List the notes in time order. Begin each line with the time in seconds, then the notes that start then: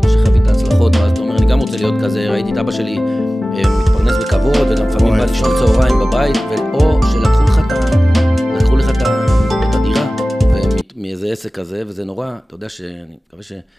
0.03 A1 A2 A3 A4, kick, closed hi-hat
0.25 A1 G3, kick, cross-stick, closed hi-hat
0.37 G1, kick
0.48 A3 C4 C5, closed hi-hat
0.54 closed hi-hat
0.60 closed hi-hat
0.65 closed hi-hat
0.70 E2 C4 D4 D5, closed hi-hat
0.93 C4 E4 C5, snare, clap, closed hi-hat
1.16 C4, closed hi-hat
1.28 A3 A4
1.38 A1 A3, kick, closed hi-hat
1.61 G3, closed hi-hat
1.67 closed hi-hat
1.73 closed hi-hat
1.78 closed hi-hat
1.83 A2 C4 C5
2.06 G3
2.29 G3 A3 G4
2.51 A3 C4 A4
2.74 E4
2.96 C4 C5
3.19 A3
3.42 G3 A3 A4
3.64 F1 F3 A3 A4 C5 A5 C6 E6, kick, closed hi-hat, crash
3.86 F1 A3, kick, cross-stick, closed hi-hat
3.98 kick
4.09 C4 C5 F6, closed hi-hat
4.15 closed hi-hat
4.21 closed hi-hat
4.26 closed hi-hat
4.31 F1 D4 E4 D5, closed hi-hat
4.54 C4 F4 C5, snare, clap, closed hi-hat
4.77 E4, closed hi-hat
4.89 A3 A4
4.99 F1 C4, kick, closed hi-hat
5.22 A3, closed hi-hat
5.28 closed hi-hat
5.34 closed hi-hat
5.39 closed hi-hat
5.44 F3 C4 C5 G5 D6, closed hi-hat
5.67 E1 A3, kick, closed hi-hat, open hi-hat
5.74 closed hi-hat
5.79 kick, closed hi-hat
5.89 G3 C4 G4 C6, closed hi-hat
6.12 A3 E4 A4, closed hi-hat
6.34 F4, snare, clap, closed hi-hat
6.57 G3 E4 G4, cross-stick, closed hi-hat
6.80 F1 A3 C4 A4, kick, closed hi-hat
6.92 kick
7.02 G3 A3 G4 D6, kick, closed hi-hat
7.25 A1 A2 A3 A4 G5 E6, kick, closed hi-hat
7.47 A1 G3, kick, cross-stick, closed hi-hat
7.59 kick
7.70 A3 C4 C5 G6, closed hi-hat
7.76 closed hi-hat
7.82 closed hi-hat
7.87 closed hi-hat
7.92 E2 C4 D4 D5, closed hi-hat
8.15 C4 E4 C5, snare, clap, closed hi-hat
8.38 C4, closed hi-hat
8.50 A3 A4
8.60 A1 A3, kick, closed hi-hat
8.83 G3, closed hi-hat
8.89 closed hi-hat
8.95 closed hi-hat
9.00 closed hi-hat
9.05 A2 C4 C5 E6, closed hi-hat
9.28 A1 G3, kick, open hi-hat
9.40 kick
9.50 G3 A3 G4 A5, closed hi-hat
9.62 cross-stick
9.73 A3 C4 A4, closed hi-hat
9.95 E4, snare, clap, closed hi-hat
10.18 C4 C5, cross-stick, closed hi-hat
10.30 closed hi-hat
10.41 A1 A3, kick, closed hi-hat
10.53 kick
10.63 G3 A3 A4, kick, closed hi-hat
10.71 closed hi-hat